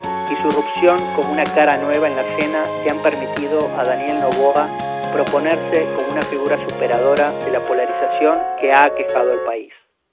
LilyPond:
<<
  \new Staff \with { instrumentName = "Vibraphone" } { \time 4/4 \key ges \lydian \tempo 4 = 126 a''8. a''8. aes''4 ges''8 ges''8 ees''8~ | ees''2~ ees''8 ees''4. | f''8. f''8. aes''8 f''8. ees''8. des''8~ | des''4. r4 ees''4. |
f''8. f''8. ges''8 ees''8. des''8. c''8 | }
  \new Staff \with { instrumentName = "Violin section" } { \time 4/4 \key ges \lydian <des'' des'''>2. <a' a''>4 | <c'' c'''>2 <bes' bes''>4. <aes' aes''>8~ | <aes' aes''>1~ | <aes' aes''>2 <f' f''>4. r8 |
r1 | }
  \new Staff \with { instrumentName = "Grand piano" } { \time 4/4 \key ges \lydian <ges' a' des''>8 <ges' a' des''>8 <ges' a' des''>8 <ges' a' des''>8 <ges' a' c''>8 <ges' a' des''>8 <ges' a' des''>8 <ges' a' c''>8 | <ees' aes' c''>8 <ees' aes' c''>8 <ees' aes' c''>8 <ees' aes' c''>8 <ees' aes' c''>8 <ees' aes' c''>8 <ees' aes' ees''>8 <f' aes' des''>8~ | <f' aes' des''>8 <f' aes' ees''>8 <f' aes' des''>8 <f' aes' des''>8 <f' aes' des''>8 <f' aes' c''>8 <f' aes' bes'>8 <f' aes' c''>8 | <f' aes' des''>8 <f' aes' c''>8 <f' aes' c''>8 <f' aes' des''>8 <f' aes' bes'>8 <f' aes' des''>8 <f' aes' bes'>8 <f' aes' des''>8 |
<ges' a' des''>8 <ges' a' c''>8 <ges' a' des''>8 <ges' a' des''>8 <ges' a' des''>8 <ges' a' des''>8 <ges' a' des''>8 <ges' a' des''>8 | }
  \new Staff \with { instrumentName = "Grand piano" } { \clef bass \time 4/4 \key ges \lydian r1 | aes,4. r2 des8~ | des4 r2 r8 des8~ | des4 r2. |
r1 | }
  \new Staff \with { instrumentName = "Picked electric bass" } { \clef bass \time 4/4 \key ges \lydian ges,8 r16 ges,8 r16 ges,8 ges,8 ges,8 ges,8 ges,,8 | aes,,8 r16 aes,,8 r16 aes,,8 aes,,8 aes,,8 aes,,8 des,8~ | des,8 r16 des,8 r16 des,8 des,8 des,8 des,8 c,8 | des,8 r16 des,8 r16 des,8 des,8 des,8 des,8 f,,8 |
r1 | }
  \new DrumStaff \with { instrumentName = "Drums" } \drummode { \time 4/4 <bd cymr>8 <cymr tomfh>8 <hc bd cymr sn>16 cymr16 cymr16 tomfh16 <bd cymr>8 <cymr tomfh>8 <hc bd cymr sn>8 <cymr tomfh>8 | <bd cymr>8 <cymr tomfh>8 <hc bd cymr sn>16 cymr16 cymr16 tomfh16 <bd cymr>8 <cymr tomfh>8 <hc bd cymr sn>8 <bd cymr tomfh>8 | cymr8 <cymr tomfh>8 <hc bd cymr sn>16 cymr16 cymr16 tomfh16 <bd cymr>8 <cymr tomfh>8 <hc bd cymr sn>8 <cymr tomfh>8 | <bd cymr>8 cymr16 cymr16 <hc bd cymr sn>16 cymr16 cymr16 tomfh16 <bd cymr>8 <cymr tomfh>8 <hc bd cymr sn>8 <cymr tomfh>8 |
r4 r4 r4 r4 | }
>>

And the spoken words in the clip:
y su irrupción como una cara nueva en la escena que han permitido a Daniel Novoa proponerse como una figura superadora de la polarización que ha aquejado al país.